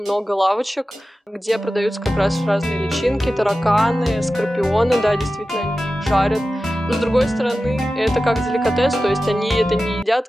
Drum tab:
HH |x--x-x-|xxxxxxx|xxxxxxx|xxxxxxx|
SD |-------|---r---|---r---|---r---|
BD |-------|o---o--|o---o--|o---o--|

HH |xxxxxxx|
SD |---r---|
BD |oo---o-|